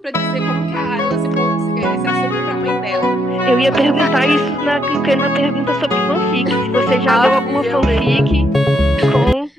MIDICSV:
0, 0, Header, 1, 6, 480
1, 0, Start_track
1, 0, Key_signature, 4, "minor"
1, 0, Tempo, 480000
1, 147, Time_signature, 4, 2, 24, 8
1, 9326, End_track
2, 0, Start_track
2, 0, Title_t, "Horn section"
2, 0, Program_c, 0, 61
2, 146, Note_on_c, 0, 64, 95
2, 337, Note_off_c, 0, 64, 0
2, 387, Note_on_c, 0, 68, 72
2, 577, Note_off_c, 0, 68, 0
2, 746, Note_on_c, 0, 71, 63
2, 842, Note_off_c, 0, 71, 0
2, 986, Note_on_c, 0, 73, 72
2, 1081, Note_off_c, 0, 73, 0
2, 1346, Note_on_c, 0, 73, 75
2, 1537, Note_off_c, 0, 73, 0
2, 1827, Note_on_c, 0, 71, 69
2, 1922, Note_off_c, 0, 71, 0
2, 2067, Note_on_c, 0, 66, 90
2, 2257, Note_off_c, 0, 66, 0
2, 2306, Note_on_c, 0, 68, 71
2, 2496, Note_off_c, 0, 68, 0
2, 2665, Note_on_c, 0, 71, 72
2, 2761, Note_off_c, 0, 71, 0
2, 2906, Note_on_c, 0, 73, 69
2, 3001, Note_off_c, 0, 73, 0
2, 3023, Note_on_c, 0, 71, 74
2, 3120, Note_off_c, 0, 71, 0
2, 3385, Note_on_c, 0, 66, 77
2, 3576, Note_off_c, 0, 66, 0
2, 3984, Note_on_c, 0, 64, 95
2, 4175, Note_off_c, 0, 64, 0
2, 4226, Note_on_c, 0, 68, 76
2, 4416, Note_off_c, 0, 68, 0
2, 4586, Note_on_c, 0, 71, 63
2, 4682, Note_off_c, 0, 71, 0
2, 4824, Note_on_c, 0, 73, 76
2, 4920, Note_off_c, 0, 73, 0
2, 5186, Note_on_c, 0, 73, 80
2, 5377, Note_off_c, 0, 73, 0
2, 5666, Note_on_c, 0, 71, 71
2, 5761, Note_off_c, 0, 71, 0
2, 5906, Note_on_c, 0, 68, 88
2, 6096, Note_off_c, 0, 68, 0
2, 6146, Note_on_c, 0, 69, 74
2, 6337, Note_off_c, 0, 69, 0
2, 6507, Note_on_c, 0, 71, 75
2, 6602, Note_off_c, 0, 71, 0
2, 6746, Note_on_c, 0, 73, 71
2, 6842, Note_off_c, 0, 73, 0
2, 6865, Note_on_c, 0, 69, 73
2, 6961, Note_off_c, 0, 69, 0
2, 7226, Note_on_c, 0, 66, 78
2, 7416, Note_off_c, 0, 66, 0
2, 9326, End_track
3, 0, Start_track
3, 0, Title_t, "Alto saxophone"
3, 0, Program_c, 1, 65
3, 8546, Note_on_c, 1, 73, 111
3, 9026, Note_on_c, 1, 68, 97
3, 9041, Note_off_c, 1, 73, 0
3, 9259, Note_off_c, 1, 68, 0
3, 9265, Note_on_c, 1, 68, 90
3, 9326, Note_off_c, 1, 68, 0
3, 9326, End_track
4, 0, Start_track
4, 0, Title_t, "Tine electric piano"
4, 0, Program_c, 2, 4
4, 146, Note_on_c, 2, 52, 72
4, 147, Note_on_c, 2, 56, 65
4, 150, Note_on_c, 2, 61, 64
4, 151, Note_on_c, 2, 64, 76
4, 829, Note_off_c, 2, 52, 0
4, 830, Note_off_c, 2, 56, 0
4, 831, Note_off_c, 2, 61, 0
4, 832, Note_off_c, 2, 64, 0
4, 1105, Note_on_c, 2, 52, 69
4, 1107, Note_on_c, 2, 56, 63
4, 1109, Note_on_c, 2, 61, 63
4, 1110, Note_on_c, 2, 64, 75
4, 1789, Note_off_c, 2, 52, 0
4, 1790, Note_off_c, 2, 56, 0
4, 1791, Note_off_c, 2, 61, 0
4, 1792, Note_off_c, 2, 64, 0
4, 1824, Note_on_c, 2, 54, 72
4, 1825, Note_on_c, 2, 59, 65
4, 1827, Note_on_c, 2, 61, 67
4, 1829, Note_on_c, 2, 66, 79
4, 2593, Note_off_c, 2, 54, 0
4, 2594, Note_off_c, 2, 59, 0
4, 2595, Note_off_c, 2, 61, 0
4, 2596, Note_off_c, 2, 66, 0
4, 3024, Note_on_c, 2, 54, 70
4, 3025, Note_on_c, 2, 59, 61
4, 3027, Note_on_c, 2, 61, 65
4, 3028, Note_on_c, 2, 66, 77
4, 3708, Note_off_c, 2, 54, 0
4, 3709, Note_off_c, 2, 59, 0
4, 3710, Note_off_c, 2, 61, 0
4, 3711, Note_off_c, 2, 66, 0
4, 3743, Note_on_c, 2, 56, 89
4, 3744, Note_on_c, 2, 59, 80
4, 3746, Note_on_c, 2, 61, 82
4, 3748, Note_on_c, 2, 64, 100
4, 4513, Note_off_c, 2, 56, 0
4, 4514, Note_off_c, 2, 59, 0
4, 4515, Note_off_c, 2, 61, 0
4, 4516, Note_off_c, 2, 64, 0
4, 4944, Note_on_c, 2, 56, 70
4, 4945, Note_on_c, 2, 59, 62
4, 4947, Note_on_c, 2, 61, 63
4, 4949, Note_on_c, 2, 64, 79
4, 5628, Note_off_c, 2, 56, 0
4, 5629, Note_off_c, 2, 59, 0
4, 5630, Note_off_c, 2, 61, 0
4, 5631, Note_off_c, 2, 64, 0
4, 5904, Note_on_c, 2, 54, 74
4, 5905, Note_on_c, 2, 57, 66
4, 5907, Note_on_c, 2, 61, 67
4, 5908, Note_on_c, 2, 66, 81
4, 6588, Note_off_c, 2, 54, 0
4, 6589, Note_off_c, 2, 57, 0
4, 6590, Note_off_c, 2, 61, 0
4, 6591, Note_off_c, 2, 66, 0
4, 6865, Note_on_c, 2, 54, 74
4, 6865, Note_on_c, 2, 57, 62
4, 6868, Note_on_c, 2, 61, 68
4, 6870, Note_on_c, 2, 66, 80
4, 7549, Note_off_c, 2, 54, 0
4, 7549, Note_off_c, 2, 57, 0
4, 7550, Note_off_c, 2, 61, 0
4, 7551, Note_off_c, 2, 66, 0
4, 7826, Note_on_c, 2, 52, 91
4, 7828, Note_on_c, 2, 56, 77
4, 7830, Note_on_c, 2, 61, 83
4, 7831, Note_on_c, 2, 64, 96
4, 8509, Note_off_c, 2, 52, 0
4, 8510, Note_off_c, 2, 56, 0
4, 8511, Note_off_c, 2, 61, 0
4, 8512, Note_off_c, 2, 64, 0
4, 9024, Note_on_c, 2, 52, 65
4, 9025, Note_on_c, 2, 56, 63
4, 9027, Note_on_c, 2, 61, 58
4, 9028, Note_on_c, 2, 64, 74
4, 9326, Note_off_c, 2, 52, 0
4, 9326, Note_off_c, 2, 56, 0
4, 9326, Note_off_c, 2, 61, 0
4, 9326, Note_off_c, 2, 64, 0
4, 9326, End_track
5, 0, Start_track
5, 0, Title_t, "Analog synth pad"
5, 0, Program_c, 3, 89
5, 148, Note_on_c, 3, 52, 68
5, 148, Note_on_c, 3, 56, 63
5, 148, Note_on_c, 3, 68, 75
5, 149, Note_on_c, 3, 61, 60
5, 1811, Note_off_c, 3, 52, 0
5, 1811, Note_off_c, 3, 56, 0
5, 1811, Note_off_c, 3, 68, 0
5, 1828, Note_on_c, 3, 54, 68
5, 1828, Note_on_c, 3, 66, 84
5, 1829, Note_on_c, 3, 47, 70
5, 3728, Note_off_c, 3, 54, 0
5, 3728, Note_off_c, 3, 66, 0
5, 3746, Note_on_c, 3, 52, 69
5, 3747, Note_on_c, 3, 68, 86
5, 5868, Note_off_c, 3, 47, 0
5, 5885, Note_off_c, 3, 52, 0
5, 5885, Note_off_c, 3, 68, 0
5, 5907, Note_on_c, 3, 45, 70
5, 5907, Note_on_c, 3, 54, 65
5, 5908, Note_on_c, 3, 69, 77
5, 7788, Note_off_c, 3, 61, 0
5, 7808, Note_off_c, 3, 45, 0
5, 7808, Note_off_c, 3, 54, 0
5, 7808, Note_off_c, 3, 69, 0
5, 7828, Note_on_c, 3, 49, 69
5, 7828, Note_on_c, 3, 52, 64
5, 7828, Note_on_c, 3, 56, 62
5, 7828, Note_on_c, 3, 64, 77
5, 9326, Note_off_c, 3, 49, 0
5, 9326, Note_off_c, 3, 52, 0
5, 9326, Note_off_c, 3, 56, 0
5, 9326, Note_off_c, 3, 64, 0
5, 9326, End_track
6, 0, Start_track
6, 0, Title_t, "FM bass"
6, 0, Program_c, 4, 39
6, 7827, Note_on_c, 4, 37, 100
6, 7983, Note_off_c, 4, 37, 0
6, 8066, Note_on_c, 4, 49, 95
6, 8145, Note_off_c, 4, 49, 0
6, 8187, Note_on_c, 4, 49, 96
6, 8265, Note_off_c, 4, 49, 0
6, 8307, Note_on_c, 4, 37, 105
6, 8463, Note_off_c, 4, 37, 0
6, 8547, Note_on_c, 4, 49, 88
6, 8625, Note_off_c, 4, 49, 0
6, 8667, Note_on_c, 4, 49, 93
6, 8745, Note_off_c, 4, 49, 0
6, 8787, Note_on_c, 4, 37, 94
6, 8943, Note_off_c, 4, 37, 0
6, 9026, Note_on_c, 4, 49, 99
6, 9105, Note_off_c, 4, 49, 0
6, 9147, Note_on_c, 4, 49, 88
6, 9225, Note_off_c, 4, 49, 0
6, 9266, Note_on_c, 4, 37, 100
6, 9326, Note_off_c, 4, 37, 0
6, 9326, End_track
0, 0, End_of_file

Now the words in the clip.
para dizer como que a Ayla se, é, se assumiu para mãe dela. Eu ia perguntar isso na, na pergunta sobre fanfic. Se você já ah, leu alguma fanfic. Mesmo com.